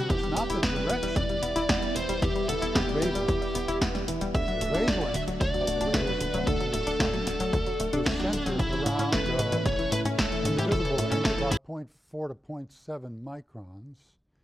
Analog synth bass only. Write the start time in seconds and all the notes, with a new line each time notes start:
0.10 E2
0.36 E1
0.50 E1
0.63 E2
0.90 E1
1.03 E1
1.16 E2
1.42 E1
1.56 E1
1.69 E2
1.96 E1
2.09 E1
2.22 E2
2.49 E1
2.62 E1
2.75 E2
3.02 E1
3.15 E1
3.28 E2
3.55 E1
3.68 E1
3.82 E2
4.08 E1
4.21 E1
4.35 D2
4.61 D1
4.74 D1
4.88 D2
5.14 D1
5.28 D1
5.41 D2
5.67 D1
5.81 D1
5.94 D2
6.20 D1
6.34 D1
6.47 D2
6.74 D1
6.87 D1
7.00 D2
7.26 D1
7.40 D1
7.53 D2
7.80 D1
7.93 D1
8.06 D2
8.33 D1
8.46 D1
8.59 A1
8.86 A2
8.99 A2
9.13 A1
9.39 A2
9.52 A2
9.65 A1
9.92 A2
10.05 A2
10.19 A1
10.45 A2
10.59 A2
10.72 A1
10.99 A2
11.12 A2
11.25 A1
11.51 A2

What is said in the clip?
It's not the direction, it's the wavelength. The wavelength of the radiation coming from the sun is centered around, um, in the visible range, about 0.4 to 0.7 microns.